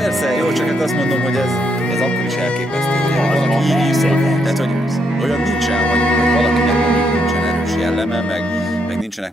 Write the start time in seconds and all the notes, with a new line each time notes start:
Already playing: F#2 B2 G#3 D#4
0.18 B2
0.40 D#3 E4
0.65 F#3
0.88 D#3 F#3 F#4
1.13 B2
1.36 F#2 G#4
1.59 B2
1.80 D#3 A#4
2.05 F#3
2.26 D#3 B4
2.48 B2
2.69 C#3 E3 G#4
2.92 E3
3.15 F#3 F#4
3.37 A#3
3.58 F#3 E4
3.81 E3
4.02 C#3
4.24 E3
4.43 F#3 G#3
4.66 A#3
4.86 F#3 A#3
5.09 E3
5.30 D#2 B3 F#4
6.68 G#4
7.13 E2 G#3 F#4
7.62 E4
8.07 F#2 A#3 D#4